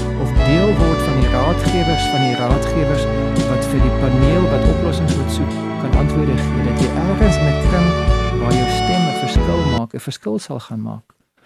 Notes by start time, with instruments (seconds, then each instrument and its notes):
Already playing: fretless electric bass B1, steel-string acoustic guitar B2 D4 F#4, cello section D3 D4, upright piano A3 B3 D4 F#4, string section A3 D5 F#5 B5
0.15 steel-string acoustic guitar A3
0.36 fretless electric bass B1, upright piano A3 B3 D4 G#4, steel-string acoustic guitar D4, violin E5, kick, ride, tambourine
0.58 steel-string acoustic guitar A3
0.79 steel-string acoustic guitar B2, upright piano A3 B3 D4 F#4, violin D5, kick, ride, tambourine
1.01 steel-string acoustic guitar D4
1.21 fretless electric bass F#1, steel-string acoustic guitar F#4, violin D5, kick, ride, tambourine
1.44 steel-string acoustic guitar D4
1.64 steel-string acoustic guitar F#4, violin F#5, snare, ride, tambourine
1.87 steel-string acoustic guitar A3, ride
2.07 steel-string acoustic guitar D4, ride, tambourine
2.30 steel-string acoustic guitar A3
2.49 fretless electric bass A1, steel-string acoustic guitar A2, cello section C#3 C#4, upright piano A3 C#4 E4 G4, violin C#5, string section E5 G5 C#6, kick, ride, tambourine
2.72 steel-string acoustic guitar C#4
2.94 steel-string acoustic guitar G4, ride, tambourine
3.16 steel-string acoustic guitar C#4
3.35 steel-string acoustic guitar G4, violin C#5, snare, ride, tambourine
3.58 steel-string acoustic guitar G3
3.78 fretless electric bass A1, upright piano A3 C#4 E4 G4, steel-string acoustic guitar C#4, violin C#5, kick, ride
4.01 steel-string acoustic guitar G3
4.22 steel-string acoustic guitar A2, upright piano A3 C#4 E4 F#4, kick, ride, tambourine
4.30 upright piano G4
4.43 steel-string acoustic guitar C#4
4.65 fretless electric bass E2, steel-string acoustic guitar G4, kick, ride, tambourine
4.86 steel-string acoustic guitar C#4
5.07 cello section E3 E4, steel-string acoustic guitar G4, snare, ride, tambourine
5.29 steel-string acoustic guitar G3, ride
5.50 steel-string acoustic guitar C#4, ride, tambourine
5.71 steel-string acoustic guitar G3
5.92 fretless electric bass D2, upright piano A2 A3 D4 F#4 A4, steel-string acoustic guitar D3, cello section D3 D4, string section D5 F#5 D6, kick, ride, tambourine
6.14 steel-string acoustic guitar D4, ride
6.35 steel-string acoustic guitar F#4, ride, tambourine
6.57 steel-string acoustic guitar D4
6.78 steel-string acoustic guitar F#4, snare, ride, tambourine
7.00 steel-string acoustic guitar A3
7.21 fretless electric bass D2, upright piano A3 D4 F#4 A4, steel-string acoustic guitar D4, violin E5, kick, ride, tambourine
7.43 steel-string acoustic guitar A3
7.64 steel-string acoustic guitar D3, cello section F#3 F#4, upright piano A3 D4 F#4 G#4, violin D5, kick, ride, tambourine
7.72 upright piano A4
7.85 steel-string acoustic guitar D4
8.07 fretless electric bass A1, steel-string acoustic guitar F#4, violin D5, kick, ride, tambourine
8.28 steel-string acoustic guitar D4
8.50 steel-string acoustic guitar F#4, violin F#5, snare, ride, tambourine
8.71 steel-string acoustic guitar A3
8.92 steel-string acoustic guitar D4, ride, tambourine
9.14 steel-string acoustic guitar A3
9.35 steel-string acoustic guitar E2, fretless electric bass E2, upright piano B2 G#3 B3 E4 G#4, cello section E3 E4, string section B4 E5 G#5 E6, violin B4, kick, ride
9.57 steel-string acoustic guitar B3, ride